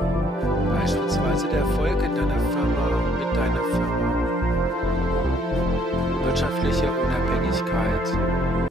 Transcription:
0, 0, Header, 1, 3, 480
1, 0, Start_track
1, 0, Key_signature, -1, "major"
1, 0, Tempo, 550459
1, 131, Time_signature, 4, 2, 24, 8
1, 7571, End_track
2, 0, Start_track
2, 0, Title_t, "Analog synth pad"
2, 0, Program_c, 0, 89
2, 0, Note_on_c, 0, 53, 91
2, 0, Note_on_c, 0, 64, 79
2, 0, Note_on_c, 0, 69, 79
2, 0, Note_on_c, 0, 74, 97
2, 95, Note_off_c, 0, 64, 0
2, 95, Note_off_c, 0, 69, 0
2, 112, Note_off_c, 0, 74, 0
2, 130, Note_on_c, 0, 62, 79
2, 131, Note_on_c, 0, 71, 98
2, 132, Note_on_c, 0, 67, 80
2, 2015, Note_off_c, 0, 53, 0
2, 2031, Note_off_c, 0, 71, 0
2, 2032, Note_off_c, 0, 67, 0
2, 2050, Note_on_c, 0, 53, 85
2, 2050, Note_on_c, 0, 70, 81
2, 2051, Note_on_c, 0, 72, 100
2, 3936, Note_off_c, 0, 62, 0
2, 3951, Note_off_c, 0, 70, 0
2, 3970, Note_on_c, 0, 64, 77
2, 3970, Note_on_c, 0, 69, 81
2, 7571, Note_off_c, 0, 53, 0
2, 7571, Note_off_c, 0, 64, 0
2, 7571, Note_off_c, 0, 69, 0
2, 7571, Note_off_c, 0, 72, 0
2, 7571, End_track
3, 0, Start_track
3, 0, Title_t, "Detuned saw bass"
3, 0, Program_c, 1, 39
3, 9, Note_on_c, 1, 29, 83
3, 103, Note_off_c, 1, 29, 0
3, 129, Note_on_c, 1, 31, 102
3, 223, Note_off_c, 1, 31, 0
3, 369, Note_on_c, 1, 31, 96
3, 463, Note_off_c, 1, 31, 0
3, 490, Note_on_c, 1, 31, 83
3, 583, Note_off_c, 1, 31, 0
3, 609, Note_on_c, 1, 31, 105
3, 703, Note_off_c, 1, 31, 0
3, 729, Note_on_c, 1, 29, 80
3, 823, Note_off_c, 1, 29, 0
3, 969, Note_on_c, 1, 31, 83
3, 1063, Note_off_c, 1, 31, 0
3, 1089, Note_on_c, 1, 31, 106
3, 1183, Note_off_c, 1, 31, 0
3, 1329, Note_on_c, 1, 31, 93
3, 1423, Note_off_c, 1, 31, 0
3, 1450, Note_on_c, 1, 31, 85
3, 1543, Note_off_c, 1, 31, 0
3, 1569, Note_on_c, 1, 31, 102
3, 1663, Note_off_c, 1, 31, 0
3, 1689, Note_on_c, 1, 31, 79
3, 1783, Note_off_c, 1, 31, 0
3, 1930, Note_on_c, 1, 31, 80
3, 2023, Note_off_c, 1, 31, 0
3, 2049, Note_on_c, 1, 34, 100
3, 2143, Note_off_c, 1, 34, 0
3, 2291, Note_on_c, 1, 34, 96
3, 2384, Note_off_c, 1, 34, 0
3, 2411, Note_on_c, 1, 34, 85
3, 2504, Note_off_c, 1, 34, 0
3, 2531, Note_on_c, 1, 34, 97
3, 2624, Note_off_c, 1, 34, 0
3, 2651, Note_on_c, 1, 29, 80
3, 2744, Note_off_c, 1, 29, 0
3, 2890, Note_on_c, 1, 34, 80
3, 2984, Note_off_c, 1, 34, 0
3, 3010, Note_on_c, 1, 34, 103
3, 3103, Note_off_c, 1, 34, 0
3, 3250, Note_on_c, 1, 34, 93
3, 3344, Note_off_c, 1, 34, 0
3, 3370, Note_on_c, 1, 34, 83
3, 3463, Note_off_c, 1, 34, 0
3, 3490, Note_on_c, 1, 34, 104
3, 3583, Note_off_c, 1, 34, 0
3, 3610, Note_on_c, 1, 34, 80
3, 3703, Note_off_c, 1, 34, 0
3, 3850, Note_on_c, 1, 34, 83
3, 3943, Note_off_c, 1, 34, 0
3, 3970, Note_on_c, 1, 29, 96
3, 4063, Note_off_c, 1, 29, 0
3, 4210, Note_on_c, 1, 29, 96
3, 4303, Note_off_c, 1, 29, 0
3, 4330, Note_on_c, 1, 29, 85
3, 4423, Note_off_c, 1, 29, 0
3, 4450, Note_on_c, 1, 29, 101
3, 4543, Note_off_c, 1, 29, 0
3, 4570, Note_on_c, 1, 36, 80
3, 4664, Note_off_c, 1, 36, 0
3, 4810, Note_on_c, 1, 29, 80
3, 4903, Note_off_c, 1, 29, 0
3, 4930, Note_on_c, 1, 29, 103
3, 5024, Note_off_c, 1, 29, 0
3, 5170, Note_on_c, 1, 29, 90
3, 5263, Note_off_c, 1, 29, 0
3, 5290, Note_on_c, 1, 29, 85
3, 5383, Note_off_c, 1, 29, 0
3, 5409, Note_on_c, 1, 29, 103
3, 5503, Note_off_c, 1, 29, 0
3, 5530, Note_on_c, 1, 29, 75
3, 5623, Note_off_c, 1, 29, 0
3, 5770, Note_on_c, 1, 29, 85
3, 5863, Note_off_c, 1, 29, 0
3, 5890, Note_on_c, 1, 29, 99
3, 5984, Note_off_c, 1, 29, 0
3, 6130, Note_on_c, 1, 29, 97
3, 6223, Note_off_c, 1, 29, 0
3, 6251, Note_on_c, 1, 29, 80
3, 6344, Note_off_c, 1, 29, 0
3, 6370, Note_on_c, 1, 29, 100
3, 6463, Note_off_c, 1, 29, 0
3, 6490, Note_on_c, 1, 36, 78
3, 6584, Note_off_c, 1, 36, 0
3, 6730, Note_on_c, 1, 29, 80
3, 6824, Note_off_c, 1, 29, 0
3, 6850, Note_on_c, 1, 29, 103
3, 6944, Note_off_c, 1, 29, 0
3, 7090, Note_on_c, 1, 29, 96
3, 7183, Note_off_c, 1, 29, 0
3, 7210, Note_on_c, 1, 29, 81
3, 7303, Note_off_c, 1, 29, 0
3, 7329, Note_on_c, 1, 29, 101
3, 7423, Note_off_c, 1, 29, 0
3, 7450, Note_on_c, 1, 29, 79
3, 7544, Note_off_c, 1, 29, 0
3, 7571, End_track
0, 0, End_of_file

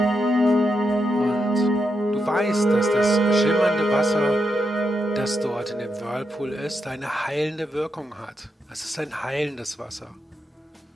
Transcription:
0, 0, Header, 1, 2, 480
1, 0, Start_track
1, 0, Key_signature, 5, "minor"
1, 0, Tempo, 500000
1, 8830, End_track
2, 0, Start_track
2, 0, Title_t, "Analog synth pad"
2, 0, Program_c, 0, 89
2, 0, Note_on_c, 0, 56, 82
2, 0, Note_on_c, 0, 59, 76
2, 0, Note_on_c, 0, 68, 86
2, 0, Note_on_c, 0, 75, 77
2, 0, Note_on_c, 0, 82, 86
2, 1779, Note_off_c, 0, 56, 0
2, 1791, Note_on_c, 0, 56, 80
2, 1792, Note_off_c, 0, 59, 0
2, 1792, Note_off_c, 0, 82, 0
2, 1793, Note_off_c, 0, 68, 0
2, 1793, Note_off_c, 0, 75, 0
2, 1866, Note_on_c, 0, 68, 77
2, 1939, Note_on_c, 0, 70, 79
2, 2013, Note_on_c, 0, 71, 75
2, 2089, Note_on_c, 0, 75, 75
2, 6275, Note_off_c, 0, 56, 0
2, 6350, Note_off_c, 0, 68, 0
2, 6423, Note_off_c, 0, 70, 0
2, 6493, Note_off_c, 0, 71, 0
2, 6493, Note_off_c, 0, 75, 0
2, 8830, End_track
0, 0, End_of_file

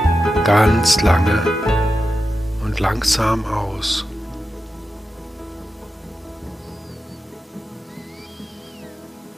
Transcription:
0, 0, Header, 1, 4, 480
1, 0, Start_track
1, 0, Key_signature, 3, "major"
1, 0, Tempo, 406780
1, 50, Time_signature, 4, 2, 24, 8
1, 9966, End_track
2, 0, Start_track
2, 0, Title_t, "Steel pan"
2, 0, Program_c, 0, 114
2, 68, Note_on_c, 0, 80, 71
2, 128, Note_off_c, 0, 80, 0
2, 142, Note_on_c, 0, 80, 52
2, 223, Note_off_c, 0, 80, 0
2, 238, Note_on_c, 0, 80, 63
2, 311, Note_off_c, 0, 80, 0
2, 325, Note_on_c, 0, 80, 49
2, 403, Note_off_c, 0, 80, 0
2, 427, Note_on_c, 0, 80, 56
2, 481, Note_off_c, 0, 80, 0
2, 495, Note_on_c, 0, 80, 51
2, 554, Note_off_c, 0, 80, 0
2, 569, Note_on_c, 0, 80, 53
2, 643, Note_off_c, 0, 80, 0
2, 657, Note_on_c, 0, 80, 52
2, 741, Note_off_c, 0, 80, 0
2, 756, Note_on_c, 0, 80, 50
2, 826, Note_off_c, 0, 80, 0
2, 841, Note_on_c, 0, 80, 41
2, 909, Note_off_c, 0, 80, 0
2, 923, Note_on_c, 0, 80, 53
2, 1001, Note_off_c, 0, 80, 0
2, 1015, Note_on_c, 0, 80, 43
2, 1102, Note_off_c, 0, 80, 0
2, 1119, Note_on_c, 0, 80, 51
2, 1193, Note_off_c, 0, 80, 0
2, 1207, Note_on_c, 0, 80, 49
2, 1275, Note_off_c, 0, 80, 0
2, 1289, Note_on_c, 0, 80, 62
2, 1373, Note_off_c, 0, 80, 0
2, 1961, Note_on_c, 0, 81, 66
2, 7528, Note_off_c, 0, 81, 0
2, 9966, End_track
3, 0, Start_track
3, 0, Title_t, "Ukulele"
3, 0, Program_c, 1, 24
3, 277, Note_on_c, 1, 64, 59
3, 292, Note_on_c, 1, 68, 57
3, 297, Note_on_c, 1, 71, 65
3, 355, Note_off_c, 1, 64, 0
3, 362, Note_off_c, 1, 68, 0
3, 365, Note_off_c, 1, 71, 0
3, 406, Note_on_c, 1, 64, 56
3, 418, Note_on_c, 1, 68, 51
3, 427, Note_on_c, 1, 71, 64
3, 623, Note_off_c, 1, 64, 0
3, 629, Note_off_c, 1, 68, 0
3, 634, Note_off_c, 1, 71, 0
3, 767, Note_on_c, 1, 64, 60
3, 773, Note_on_c, 1, 68, 58
3, 783, Note_on_c, 1, 71, 71
3, 1056, Note_off_c, 1, 64, 0
3, 1059, Note_off_c, 1, 68, 0
3, 1063, Note_off_c, 1, 71, 0
3, 1235, Note_on_c, 1, 64, 57
3, 1245, Note_on_c, 1, 68, 51
3, 1259, Note_on_c, 1, 71, 66
3, 1386, Note_off_c, 1, 64, 0
3, 1390, Note_off_c, 1, 68, 0
3, 1397, Note_off_c, 1, 71, 0
3, 1480, Note_on_c, 1, 64, 63
3, 1489, Note_on_c, 1, 71, 71
3, 1494, Note_on_c, 1, 68, 51
3, 1628, Note_off_c, 1, 64, 0
3, 1632, Note_off_c, 1, 68, 0
3, 1634, Note_off_c, 1, 71, 0
3, 1706, Note_on_c, 1, 64, 67
3, 1717, Note_on_c, 1, 68, 68
3, 1723, Note_on_c, 1, 71, 75
3, 1905, Note_off_c, 1, 64, 0
3, 1915, Note_off_c, 1, 68, 0
3, 1919, Note_on_c, 1, 64, 70
3, 1946, Note_on_c, 1, 69, 60
3, 1965, Note_off_c, 1, 71, 0
3, 1987, Note_on_c, 1, 73, 79
3, 7507, Note_off_c, 1, 64, 0
3, 7520, Note_off_c, 1, 69, 0
3, 7541, Note_off_c, 1, 73, 0
3, 9966, End_track
4, 0, Start_track
4, 0, Title_t, "Upright bass"
4, 0, Program_c, 2, 32
4, 49, Note_on_c, 2, 40, 83
4, 321, Note_off_c, 2, 40, 0
4, 418, Note_on_c, 2, 40, 69
4, 596, Note_off_c, 2, 40, 0
4, 781, Note_on_c, 2, 40, 83
4, 1048, Note_off_c, 2, 40, 0
4, 1139, Note_on_c, 2, 40, 69
4, 1225, Note_off_c, 2, 40, 0
4, 1248, Note_on_c, 2, 40, 85
4, 1792, Note_off_c, 2, 40, 0
4, 1960, Note_on_c, 2, 33, 73
4, 7528, Note_off_c, 2, 33, 0
4, 9966, End_track
0, 0, End_of_file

